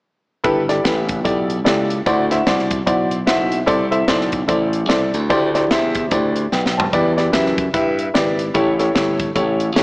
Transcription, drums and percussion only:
0.44 kick, closed hi-hat
0.69 snare, closed hi-hat
0.85 kick, snare, closed hi-hat
1.09 kick, closed hi-hat
1.25 kick, closed hi-hat
1.50 closed hi-hat
1.66 snare, closed hi-hat
1.90 closed hi-hat
2.06 kick, closed hi-hat
2.31 snare, closed hi-hat
2.47 kick, snare, closed hi-hat
2.59 snare
2.71 kick, closed hi-hat
2.87 kick, closed hi-hat
3.11 closed hi-hat
3.27 snare, closed hi-hat
3.52 closed hi-hat
3.67 kick, closed hi-hat
3.92 closed hi-hat
4.08 kick, snare, closed hi-hat
4.21 snare
4.32 kick, closed hi-hat
4.49 kick, closed hi-hat
4.73 closed hi-hat
4.90 snare, closed hi-hat
5.14 closed hi-hat
5.30 kick, closed hi-hat
5.55 snare, closed hi-hat
5.71 kick, snare, closed hi-hat
5.95 kick, closed hi-hat
6.11 kick, closed hi-hat
6.36 closed hi-hat
6.52 snare
6.66 snare
6.80 floor tom
6.93 kick, closed hi-hat
7.18 snare, closed hi-hat
7.33 kick, snare, closed hi-hat
7.46 snare
7.58 kick, closed hi-hat
7.74 kick, closed hi-hat
7.99 closed hi-hat
8.15 snare, closed hi-hat
8.39 closed hi-hat
8.55 kick, closed hi-hat
8.79 snare, closed hi-hat
8.96 kick, snare, closed hi-hat
9.20 kick, closed hi-hat
9.36 kick, closed hi-hat
9.60 closed hi-hat
9.76 snare, closed hi-hat

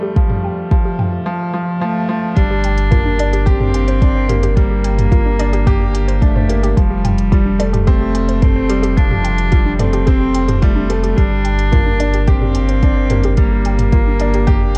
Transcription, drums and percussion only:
0.16 kick
0.30 mid tom
0.71 kick
0.99 mid tom
2.37 kick, closed hi-hat
2.64 closed hi-hat
2.78 closed hi-hat
2.92 kick, closed hi-hat, mid tom
3.19 closed hi-hat
3.33 closed hi-hat
3.47 kick, closed hi-hat
3.60 mid tom
3.74 closed hi-hat
3.88 closed hi-hat
4.02 kick, closed hi-hat
4.29 closed hi-hat, mid tom
4.43 closed hi-hat
4.57 kick, closed hi-hat
4.84 closed hi-hat
4.99 closed hi-hat, mid tom
5.12 kick, closed hi-hat
5.39 closed hi-hat
5.53 closed hi-hat
5.67 kick, closed hi-hat, mid tom
5.95 closed hi-hat
6.08 closed hi-hat
6.22 kick, closed hi-hat
6.36 mid tom
6.50 closed hi-hat
6.63 closed hi-hat
6.77 kick, closed hi-hat
7.05 closed hi-hat, mid tom
7.18 closed hi-hat
7.32 kick, closed hi-hat
7.60 closed hi-hat
7.74 closed hi-hat, mid tom
7.87 kick, closed hi-hat
8.15 closed hi-hat
8.29 closed hi-hat
8.42 kick, closed hi-hat, mid tom
8.70 closed hi-hat
8.83 closed hi-hat
8.97 kick, closed hi-hat
9.11 mid tom
9.25 closed hi-hat
9.38 closed hi-hat
9.52 kick, closed hi-hat
9.79 closed hi-hat, mid tom
9.93 closed hi-hat
10.07 kick, closed hi-hat
10.35 closed hi-hat
10.48 closed hi-hat, mid tom
10.62 kick, closed hi-hat
10.90 closed hi-hat
11.04 closed hi-hat
11.18 kick, closed hi-hat
11.45 closed hi-hat
11.59 closed hi-hat
11.72 kick, closed hi-hat, mid tom
12.00 closed hi-hat
12.14 closed hi-hat
12.27 kick, closed hi-hat
12.41 mid tom
12.55 closed hi-hat
12.69 closed hi-hat
12.83 kick, closed hi-hat
13.10 closed hi-hat, mid tom
13.24 closed hi-hat
13.37 kick, closed hi-hat
13.65 closed hi-hat
13.79 closed hi-hat, mid tom
13.92 kick, closed hi-hat
14.20 closed hi-hat
14.34 closed hi-hat
14.47 kick, closed hi-hat, mid tom

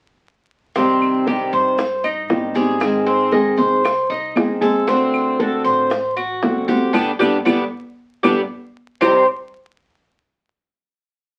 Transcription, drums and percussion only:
0.75 high bongo, high conga, maracas
1.01 high conga, claves, maracas
1.27 high bongo, high conga, maracas
1.52 maracas
1.78 high bongo, high conga, maracas
2.03 high conga, claves, maracas
2.30 high bongo, low bongo, high conga, maracas
2.55 high conga, maracas
2.80 high bongo, high conga, claves, maracas
3.06 high bongo, high conga, maracas
3.32 high bongo, high conga, maracas
3.59 high bongo, high conga, maracas
3.84 high bongo, high conga, claves, maracas
4.10 high bongo, high conga, maracas
4.36 high bongo, low bongo, high conga, claves, maracas
4.62 high conga, maracas
4.88 high bongo, high conga, maracas
5.14 high conga, claves, maracas
5.39 high bongo, high conga, maracas
5.65 maracas
5.90 high bongo, high conga, maracas
6.17 high conga, claves, maracas
6.42 high bongo, low bongo, high conga, maracas
6.68 high conga, maracas
6.94 low bongo, high conga, claves, maracas
7.20 low bongo, high conga, claves, maracas
7.46 low bongo, high conga, claves, maracas
8.24 low bongo, high conga, claves, maracas
9.01 low bongo, low conga, claves, maracas

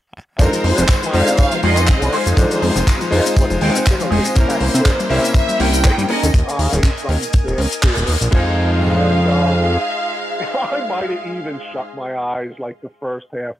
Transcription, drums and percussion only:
0.39 kick, closed hi-hat, tambourine, shaker
0.53 closed hi-hat, tambourine, shaker
0.64 open hi-hat
0.78 closed hi-hat, tambourine, shaker
0.88 kick, clap, closed hi-hat, tambourine, shaker
1.03 tambourine, shaker
1.14 open hi-hat
1.27 closed hi-hat, tambourine, shaker
1.37 kick, closed hi-hat, tambourine, shaker
1.51 tambourine, shaker
1.63 open hi-hat
1.76 closed hi-hat, tambourine, shaker
1.87 kick, clap, closed hi-hat, tambourine, shaker
2.02 closed hi-hat, tambourine, shaker
2.13 open hi-hat
2.26 closed hi-hat, tambourine, shaker
2.37 kick, closed hi-hat, tambourine, shaker
2.51 closed hi-hat, tambourine, shaker
2.62 open hi-hat
2.76 closed hi-hat, tambourine, shaker
2.87 kick, clap, closed hi-hat, tambourine, shaker
3.01 tambourine, shaker
3.12 open hi-hat
3.26 closed hi-hat, tambourine, shaker
3.36 kick, closed hi-hat, tambourine, shaker
3.50 tambourine, shaker
3.61 open hi-hat
3.75 closed hi-hat, tambourine, shaker
3.86 kick, clap, closed hi-hat, tambourine, shaker
4.00 closed hi-hat, tambourine, shaker
4.12 open hi-hat
4.24 closed hi-hat, tambourine, shaker
4.36 kick, closed hi-hat, tambourine, shaker
4.50 closed hi-hat, tambourine, shaker
4.60 open hi-hat
4.75 closed hi-hat, tambourine, shaker
4.86 kick, clap, closed hi-hat, tambourine, shaker
5.00 tambourine, shaker
5.10 open hi-hat
5.24 closed hi-hat, tambourine, shaker
5.34 kick, closed hi-hat, tambourine, shaker
5.49 tambourine, shaker
5.60 open hi-hat
5.73 closed hi-hat, tambourine, shaker
5.84 kick, clap, closed hi-hat, tambourine, shaker
5.99 closed hi-hat, tambourine, shaker
6.09 open hi-hat
6.23 closed hi-hat, tambourine, shaker
6.34 kick, closed hi-hat, shaker
6.49 closed hi-hat, shaker
6.59 open hi-hat
6.73 closed hi-hat, shaker
6.83 kick, clap, closed hi-hat, shaker
6.97 closed hi-hat, shaker
7.09 open hi-hat
7.23 closed hi-hat, shaker
7.33 kick, closed hi-hat, shaker
7.48 shaker
7.58 open hi-hat
7.71 closed hi-hat, shaker
7.82 kick, clap, closed hi-hat, shaker
7.95 closed hi-hat, shaker
8.07 open hi-hat
8.21 closed hi-hat, shaker
8.32 kick, crash

